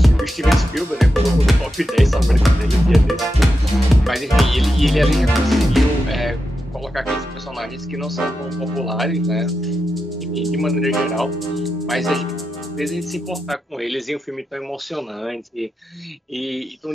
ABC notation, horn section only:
X:1
M:4/4
L:1/16
Q:"Swing 16ths" 1/4=124
K:Fdor
V:1 name="Horn section"
z3 [F,B,DF] z12 | z8 z2 [F,B,DF] z4 z | z3 [F,B,DF] z6 z [F,B,DF] z4 | z8 z2 [F,,A,CEG] z4 z |
z3 [F,,A,CEG] z12 | z8 z2 [F,,A,CEG] z4 z | z3 [F,,A,CEG] z12 |]